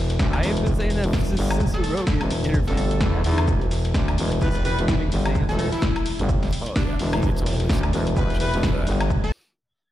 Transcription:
Already playing: fm bass E1
0.10 snare, closed hi-hat
0.19 fm bass D2, kick, snare, shaker
0.33 closed hi-hat, high woodblock
0.43 fm bass E1, open hi-hat, shaker
0.57 closed hi-hat
0.67 fm bass E1, kick, shaker
0.80 snare, closed hi-hat
0.90 open hi-hat, shaker
1.04 fm bass E1, closed hi-hat
1.13 kick, snare, shaker
1.37 fm bass G1, open hi-hat, shaker
1.51 snare, closed hi-hat, high woodblock
1.60 kick, shaker
1.74 digital synth lead A4, snare, closed hi-hat
1.84 open hi-hat, shaker
1.97 snare, closed hi-hat
2.07 kick, snare, shaker
2.21 fm bass E1, closed hi-hat, high woodblock
2.31 open hi-hat, shaker
2.44 closed hi-hat
2.54 kick, shaker
2.67 fm bass G1, digital synth lead A4, snare, open hi-hat
2.77 open hi-hat, shaker
2.91 closed hi-hat
3.01 fm bass E2, kick, snare, shaker
3.24 fm bass E2, open hi-hat
3.38 closed hi-hat, high woodblock
3.48 fm bass E1, kick, shaker
3.61 closed hi-hat
3.71 snare, open hi-hat, shaker
3.85 snare, closed hi-hat
3.94 fm bass D2, kick, snare, shaker
4.08 closed hi-hat, high woodblock
4.18 fm bass E1, open hi-hat, shaker
4.32 closed hi-hat
4.42 fm bass E1, horn section G3 E4 B4, kick, shaker
4.55 snare, closed hi-hat
4.65 horn section G3 E4 B4, open hi-hat, shaker
4.79 fm bass E1, closed hi-hat
4.88 kick, snare, shaker
5.12 fm bass G1, open hi-hat, shaker
5.26 snare, closed hi-hat, high woodblock
5.35 kick, shaker
5.49 fm bass E1, digital synth lead A4, snare, closed hi-hat
5.59 open hi-hat, shaker
5.72 digital synth lead E4, snare, closed hi-hat
5.82 kick, snare, shaker
5.96 closed hi-hat, high woodblock
6.06 open hi-hat, shaker
6.19 fm bass G1, closed hi-hat
6.29 kick, shaker
6.43 snare, open hi-hat
6.53 open hi-hat, shaker
6.66 closed hi-hat
6.76 digital synth lead D4, kick, snare, shaker
6.99 fm bass E1, open hi-hat
7.13 closed hi-hat, high woodblock
7.23 fm bass E1, kick, shaker
7.36 closed hi-hat
7.46 snare, open hi-hat, shaker
7.60 snare, closed hi-hat
7.69 fm bass D2, kick, snare, shaker
7.83 closed hi-hat, high woodblock
7.93 fm bass E1, open hi-hat, shaker
8.07 closed hi-hat
8.17 fm bass E1, horn section G3 E4 B4, kick, shaker
8.30 snare, closed hi-hat
8.40 horn section G3 E4 B4, open hi-hat, shaker
8.54 fm bass E1, closed hi-hat
8.63 kick, snare, shaker
8.87 fm bass G1, open hi-hat, shaker
9.01 snare, closed hi-hat, high woodblock
9.10 kick, shaker
9.24 digital synth lead A4, snare, closed hi-hat

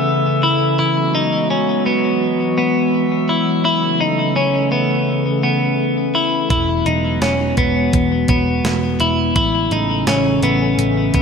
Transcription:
Already playing: ambient pad C#3 E3 A3 C#4 A4, clean electric guitar B3, synth texture E5
0.43 clean electric guitar E4
0.78 ambient pad F#3 G#3 B3 F#4, clean electric guitar E4
1.15 clean electric guitar D#4
1.50 clean electric guitar C#4
1.86 clean electric guitar B3
2.55 clean electric guitar B3, synth texture E5
3.29 clean electric guitar E4
3.64 ambient pad C#3 A3 C#4 A4, clean electric guitar E4
4.01 clean electric guitar D#4
4.36 clean electric guitar C#4
4.72 clean electric guitar B3
5.43 clean electric guitar B3
6.15 clean electric guitar E4
6.50 picked electric bass E1, ambient pad F#3 G#3 B3 F#4, clean electric guitar E4, kick, closed hi-hat
6.86 picked electric bass E1, clean electric guitar D#4, closed hi-hat
7.21 picked electric bass E1, clean electric guitar C#4, snare, closed hi-hat
7.57 picked electric bass E1, clean electric guitar B3, kick, closed hi-hat
7.93 picked electric bass E1, kick, closed hi-hat
8.28 picked electric bass E1, clean electric guitar B3, kick, closed hi-hat
8.64 picked electric bass E1, snare, closed hi-hat
9.00 picked electric bass E1, clean electric guitar E4, closed hi-hat
9.36 picked electric bass A1, ambient pad C#3 A3 C#4 A4, clean electric guitar E4, kick, closed hi-hat
9.71 picked electric bass A1, clean electric guitar D#4, closed hi-hat
10.07 picked electric bass A1, clean electric guitar C#4, snare, closed hi-hat
10.42 picked electric bass A1, clean electric guitar B3, closed hi-hat
10.78 picked electric bass A1, closed hi-hat
11.14 picked electric bass A1, clean electric guitar B3, kick, closed hi-hat

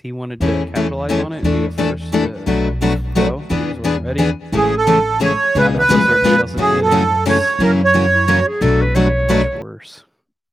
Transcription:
0.40 upright bass E2, steel-string acoustic guitar E3 G#3 A3 C#4 E4 G#4 A4
0.76 steel-string acoustic guitar E3 G#3 A3 C#4 E4 G#4 A4
1.09 steel-string acoustic guitar E3 G#3 A3 C#4 E4 G#4 A4
1.43 upright bass E2, steel-string acoustic guitar E3 A3 D4 E4 A4
1.78 steel-string acoustic guitar E3 A3 D4 E4 A4
2.12 steel-string acoustic guitar E3 A3 D4 E4 A4
2.47 upright bass B1, steel-string acoustic guitar B2 F#3 A3 D4 F#4 B4
2.81 steel-string acoustic guitar B2 F#3 A3 D4 F#4 B4
3.16 steel-string acoustic guitar B2 F#3 A3 D4 F#4 B4
3.49 upright bass E2, steel-string acoustic guitar E3 B3 D4 G#4 B4
3.84 steel-string acoustic guitar E3 B3 D4 G#4 B4
4.18 steel-string acoustic guitar E3 B3 D4 G#4 B4
4.52 upright bass A1, steel-string acoustic guitar C#3 E3 G#3 A3 C#4 E4 G#4 A4
4.57 accordion G#4
4.77 accordion A4
4.87 steel-string acoustic guitar C#3 E3 G#3 A3 C#4 E4 G#4 A4
5.20 steel-string acoustic guitar C#3 E3 G#3 A3 C#4 E4 G#4 A4
5.24 accordion C#5
5.55 upright bass C#2, steel-string acoustic guitar C#3 G#3 B3 F4 G#4, accordion B4
5.79 accordion B4
5.89 upright bass D2, steel-string acoustic guitar C#3 G#3 B3 F4 G#4
6.22 upright bass F2, steel-string acoustic guitar C#3 G#3 B3
6.26 steel-string acoustic guitar F4 G#4
6.56 upright bass F#2, steel-string acoustic guitar C#3 E3 F#3 A3 C#4 E4 F#4 A4
6.61 accordion G#4
6.82 accordion A4
6.91 steel-string acoustic guitar C#3 E3 F#3 A3 C#4 E4 F#4 A4
7.26 steel-string acoustic guitar C#3 E3 F#3 A3 C#4 E4 F#4 A4, accordion C#5
7.59 upright bass F#2, steel-string acoustic guitar C#3 E3 F#3 A#3 C#4 E4 F#4 A#4
7.63 accordion A#4
7.84 accordion C#5
7.93 steel-string acoustic guitar C#3 E3 F#3 A#3 C#4 E4 F#4 A#4
8.15 clarinet E4
8.27 steel-string acoustic guitar C#3 E3 F#3 A#3 C#4 E4 F#4 A#4, clarinet F#4
8.47 clarinet G#4
8.61 upright bass B1, steel-string acoustic guitar B2 F#3 A3 D4 F#4 B4, clarinet A4
8.82 clarinet B4
8.95 steel-string acoustic guitar B2 F#3 A3 D4 F#4 B4, clarinet C#5
9.28 steel-string acoustic guitar B2 F#3 A3 D4 F#4 B4

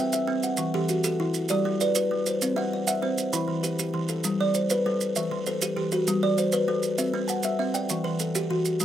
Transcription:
Already playing: kalimba C4 G5
0.00 kalimba E5
0.13 kalimba E5, maracas
0.27 kalimba C4
0.43 kalimba F#5, maracas
0.57 kalimba E3, maracas
0.74 kalimba E3 G4 A4
0.89 kalimba F#4, maracas
1.04 kalimba G4 A4, maracas
1.20 kalimba E3 E4
1.34 maracas
1.49 kalimba G3 G4 D5, maracas
1.65 kalimba G3
1.81 kalimba B4 D5, maracas
1.95 kalimba B4, maracas
2.11 kalimba G3
2.26 kalimba C5, maracas
2.42 kalimba C4, maracas
2.56 kalimba C4 E5 F#5
2.73 kalimba D5
2.87 kalimba E5 F#5, maracas
3.02 kalimba C4 C5
3.18 maracas
3.33 kalimba E3 E4 B5, maracas
3.48 kalimba E3
3.63 kalimba G4 B4, maracas
3.79 kalimba G4, maracas
3.94 kalimba E3
4.09 kalimba A4, maracas
4.24 kalimba G3, maracas
4.40 kalimba G3 D5
4.54 kalimba C5, maracas
4.70 kalimba B4, maracas
4.86 kalimba G3 A4
5.01 maracas
5.16 kalimba E3 E5, maracas
5.31 kalimba E3
5.46 kalimba A4 C5, maracas
5.62 kalimba G4, maracas
5.76 kalimba E3 G4
5.92 kalimba F#4 B4, maracas
6.07 kalimba G3, maracas
6.23 kalimba G3 D5
6.38 kalimba C5, maracas
6.52 kalimba B4, maracas
6.68 kalimba G3 A4
6.83 maracas
6.98 kalimba C4 E5, maracas
7.14 kalimba C4
7.28 kalimba F#5 A5, maracas
7.43 kalimba E5, maracas
7.59 kalimba C4 E5
7.74 kalimba D5 G5, maracas
7.89 kalimba E3, maracas
8.04 kalimba E3 B4
8.19 kalimba A4, maracas
8.35 kalimba G4, maracas
8.50 kalimba E3 F#4
8.65 maracas
8.80 kalimba G3, maracas

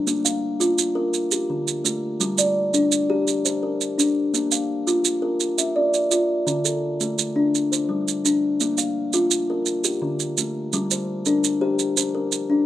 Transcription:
0.07 kalimba A#3, maracas
0.25 kalimba F5, maracas
0.60 kalimba F4, maracas
0.78 maracas
0.95 kalimba A#4
1.14 maracas
1.31 kalimba G4, maracas
1.50 kalimba D3
1.68 maracas
1.84 kalimba A3, maracas
2.20 kalimba G3, maracas
2.38 kalimba D5, maracas
2.74 kalimba D4, maracas
2.92 maracas
3.10 kalimba G4
3.27 maracas
3.45 kalimba C5, maracas
3.63 kalimba A#4
3.81 maracas
3.98 kalimba D4, maracas
4.34 kalimba A#3, maracas
4.52 kalimba F5, maracas
4.87 kalimba F4, maracas
5.05 maracas
5.22 kalimba A#4
5.40 maracas
5.58 kalimba E5, maracas
5.76 kalimba D5
5.94 maracas
6.11 kalimba F4, maracas
6.47 kalimba D3, maracas
6.65 kalimba A4, maracas
7.01 kalimba A3, maracas
7.19 maracas
7.36 kalimba D4
7.55 maracas
7.72 kalimba C5, maracas
7.89 kalimba G3
8.08 maracas
8.25 kalimba D4, maracas
8.60 kalimba A#3, maracas
8.78 kalimba F5, maracas
9.13 kalimba F4, maracas
9.31 maracas
9.50 kalimba A#4
9.66 maracas
9.84 kalimba G4, maracas
10.02 kalimba D3
10.20 maracas
10.38 kalimba A3, maracas
10.73 kalimba G3, maracas
10.91 kalimba C5, maracas
11.26 kalimba D4 A#4, maracas
11.44 maracas
11.61 kalimba G4 C5
11.79 maracas
11.97 kalimba C5, maracas
12.15 kalimba A#4
12.32 maracas
12.50 kalimba D4

